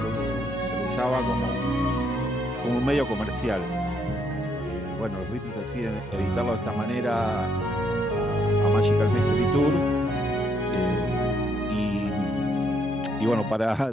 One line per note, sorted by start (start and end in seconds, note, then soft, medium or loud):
0.00 0.15 G#2 medium
0.00 0.15 G#3 medium
0.00 0.11 C#4 medium
0.00 0.36 C#4 medium
0.00 0.13 C#4 medium
0.00 0.13 F4 soft
0.00 0.15 F4 medium
0.00 0.12 B4 medium
0.00 0.12 C#5 medium
0.00 0.84 C#5 medium
0.00 0.13 C#6 medium
0.12 0.56 A#1 medium
0.12 1.12 A#2 medium
0.12 0.36 C#4 medium
0.12 0.36 F#4 medium
0.12 1.08 C#5 medium
0.12 0.36 C#5 medium
0.37 1.12 C#4 medium
0.37 0.84 C#4 medium
0.37 0.84 F#4 medium
0.37 0.84 C#5 medium
0.60 1.04 A#1 medium
0.60 0.69 F#3 medium
0.60 1.58 F#4 medium
0.60 0.83 F#5 medium
0.84 1.09 G#3 medium
0.84 1.09 C#4 medium
0.84 1.09 F#4 medium
0.84 1.09 C#5 medium
0.84 1.12 C#5 medium
0.84 1.09 G#5 medium
1.08 1.53 B1 medium
1.08 2.10 B2 medium
1.08 1.46 A#3 medium
1.08 1.33 D#4 medium
1.08 1.33 F#4 medium
1.08 1.34 B4 medium
1.08 2.06 D#5 medium
1.08 1.45 A#5 medium
1.34 2.32 D#4 soft
1.34 1.82 D#4 medium
1.34 1.82 F#4 medium
1.34 1.83 B4 medium
1.47 1.59 B3 medium
1.47 1.59 B5 medium
1.59 2.03 B1 medium
1.59 1.96 C#4 medium
1.59 2.57 F#4 medium
1.59 1.96 C#6 medium
1.83 2.07 D#4 medium
1.83 2.07 F#4 medium
1.83 2.08 B4 soft
1.96 2.08 B3 medium
1.96 2.09 B5 medium
2.08 2.52 C2 medium
2.08 4.10 C3 medium
2.08 2.32 D#4 soft
2.08 2.32 F#4 medium
2.08 2.32 A4 soft
2.08 2.57 C5 medium
2.33 3.31 D#4 soft
2.33 2.81 D#4 soft
2.33 2.81 F#4 medium
2.33 2.81 A4 soft
2.57 3.01 C2 medium
2.57 2.81 F#3 medium
2.57 3.56 F#4 soft
2.57 3.57 D#5 medium
2.57 2.64 F#5 medium
2.82 3.06 G#3 medium
2.82 3.31 D#4 medium
2.82 3.31 F#4 medium
2.82 3.31 A4 soft
2.82 3.81 A4 soft
2.82 2.88 G#5 medium
3.06 3.51 C2 medium
3.06 3.15 A3 medium
3.06 4.10 C4 soft
3.06 3.13 A5 medium
3.32 3.40 F#3 medium
3.32 3.81 D#4 soft
3.32 4.10 D#4 soft
3.32 3.81 F#4 soft
3.32 3.81 A4 soft
3.32 3.39 F#5 medium
3.56 4.01 C2 medium
3.56 3.94 F3 medium
3.56 4.57 F#4 soft
3.56 4.08 C5 medium
3.56 3.94 F5 medium
3.82 4.07 D#4 soft
3.82 4.07 F#4 soft
3.82 4.10 A4 soft
3.82 4.08 A4 soft
3.95 4.07 D#3 medium
3.95 4.07 D#5 medium
4.07 4.52 C#2 medium
4.07 4.80 C#3 medium
4.07 5.08 C#3 soft
4.07 4.58 D#3 medium
4.07 4.54 G#4 medium
4.07 4.58 D#5 medium
4.33 4.83 C#4 soft
4.33 5.33 C#4 soft
4.33 4.83 F#4 soft
4.33 4.83 G#4 soft
4.58 5.04 C#2 soft
4.58 5.60 C#3 soft
4.58 4.82 F4 medium
4.58 5.12 F#4 soft
4.58 5.60 C#5 medium
4.84 5.08 C#4 soft
4.84 5.09 F#4 soft
4.84 5.10 F#4 soft
4.84 5.84 G#4 soft
4.84 5.09 G#4 soft
5.09 5.54 C#2 soft
5.09 6.14 C#3 soft
5.09 5.33 C#4 soft
5.09 5.33 F4 soft
5.09 5.47 G#4 soft
5.09 5.34 G#4 soft
5.34 5.85 C#4 soft
5.34 6.60 C#4 soft
5.34 5.85 F4 soft
5.34 5.85 G#4 soft
5.48 5.61 A#4 medium
5.60 6.06 C#2 medium
5.60 6.14 F4 soft
5.60 5.99 B4 medium
5.85 6.12 C#4 soft
5.85 6.11 F4 soft
5.85 6.14 G#4 soft
5.85 6.11 G#4 soft
6.00 6.12 A#4 soft
6.11 6.58 F#1 medium
6.11 8.12 F#2 soft
6.11 6.83 F#2 medium
6.11 6.58 F#2 medium
6.11 6.58 F#3 medium
6.11 6.63 F#3 medium
6.11 6.58 F#4 medium
6.11 6.59 F#4 medium
6.11 6.63 D#5 soft
6.11 6.58 F#5 medium
6.28 7.26 A#4 soft
6.45 7.43 F#4 soft
6.61 7.10 G#1 medium
6.61 7.11 G#2 medium
6.61 7.11 G#3 medium
6.61 6.93 C#4 soft
6.61 7.10 G#4 medium
6.61 7.11 G#4 medium
6.61 7.10 G#4 medium
6.61 7.13 C#5 soft
6.61 7.10 G#5 medium
6.78 7.10 C#3 soft
6.95 7.59 C#4 soft
7.11 7.61 F#1 medium
7.11 7.61 F#2 medium
7.11 7.76 C#3 soft
7.11 7.62 F#3 medium
7.11 7.61 F#3 medium
7.11 7.61 F#4 medium
7.11 7.60 F#4 medium
7.11 7.62 D#5 soft
7.11 7.60 F#5 medium
7.11 7.61 F#5 medium
7.27 8.25 A#4 soft
7.44 8.42 F#4 soft
7.60 8.11 A#1 medium
7.60 8.11 A#2 medium
7.60 8.12 A#3 medium
7.60 8.11 A#3 medium
7.60 7.93 C#4 soft
7.60 8.10 A#4 medium
7.60 8.10 C#5 medium
7.60 8.09 A#5 medium
7.60 8.11 A#5 medium
7.77 8.13 C#3 soft
7.94 8.58 C#4 soft
8.10 9.07 G#1 medium
8.10 9.08 G#2 medium
8.10 9.08 A#2 soft
8.10 9.10 G#3 medium
8.10 9.07 G#4 medium
8.10 9.11 G#4 medium
8.10 9.08 G#4 loud
8.10 8.59 D#5 medium
8.10 9.07 G#5 medium
8.10 9.09 G#5 medium
8.27 9.24 A#4 soft
8.43 9.41 F#4 soft
8.59 8.91 C#4 soft
8.59 9.08 C#5 medium
8.76 9.73 A#3 soft
8.92 9.57 C#4 soft
9.08 9.59 F#1 medium
9.08 9.59 F#2 medium
9.08 10.10 A#2 medium
9.08 9.60 F#3 medium
9.08 9.58 F#3 medium
9.08 9.57 F#4 medium
9.08 9.60 F#4 medium
9.08 9.58 F#4 medium
9.08 10.06 C#5 medium
9.08 9.57 F#5 medium
9.08 9.59 F#5 medium
9.26 10.10 A#4 soft
9.57 10.08 C#2 medium
9.57 10.08 C#3 medium
9.57 10.06 C#4 medium
9.57 9.90 C#4 medium
9.57 10.07 C#4 medium
9.57 10.07 C#5 medium
9.57 10.08 C#5 medium
9.75 10.10 A#3 soft
9.91 10.10 C#4 medium
10.06 12.02 B1 medium
10.06 11.05 B2 medium
10.06 12.02 B2 medium
10.06 10.54 G#3 medium
10.06 13.52 G#3 medium
10.06 10.58 F#4 medium
10.06 10.54 G#4 medium
10.06 11.05 B4 medium
10.06 10.54 D#5 medium
10.06 12.07 D#5 medium
10.06 10.57 F#5 medium
10.24 11.22 G#4 soft
10.41 11.38 F#4 soft
10.56 11.06 G#3 medium
10.56 10.89 D#4 soft
10.56 11.06 G#4 medium
10.56 11.07 G#4 medium
10.56 11.06 D#5 medium
10.56 11.05 G#5 medium
10.56 11.06 G#5 medium
10.74 11.71 F#3 soft
10.90 11.55 D#4 soft
11.06 12.08 B2 soft
11.06 12.04 G#3 medium
11.06 11.31 F#4 medium
11.06 12.04 G#4 soft
11.06 11.55 D#5 medium
11.06 12.04 D#5 medium
11.06 11.32 F#5 medium
11.06 11.31 F#5 medium
11.23 12.21 G#4 soft
11.30 12.06 D#4 medium
11.30 12.04 D#5 medium
11.39 12.38 F#4 soft
11.56 11.87 D#4 soft
11.56 12.08 D#5 medium
11.72 13.08 F#3 soft
11.89 12.08 D#4 soft
12.05 13.04 C#2 medium
12.05 13.05 C#3 soft
12.05 13.05 G#3 medium
12.05 13.52 C#4 medium
12.05 13.05 G#4 soft
12.05 13.52 C#5 medium
12.05 13.08 F#5 soft
12.05 12.51 F#5 soft
12.05 13.52 G#5 medium
12.22 13.22 G#4 soft
12.39 13.08 F#4 soft
12.56 12.88 C#4 soft
12.56 13.03 G#5 medium
12.73 13.52 G#3 soft
12.89 13.52 C#4 soft
13.06 13.52 C#2 medium
13.06 13.52 C#3 soft
13.06 13.52 G#3 soft
13.06 13.52 G#4 soft
13.06 13.52 F5 medium
13.06 13.52 A#5 medium
13.23 13.52 G#4 soft
13.40 13.52 F4 soft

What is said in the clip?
lo, se lo usaba como un, como un medio comercial. Eh, bueno, los Beatles deciden editarlo de esta manera a, Magical Mystery Tour. Eh, y, y bueno, para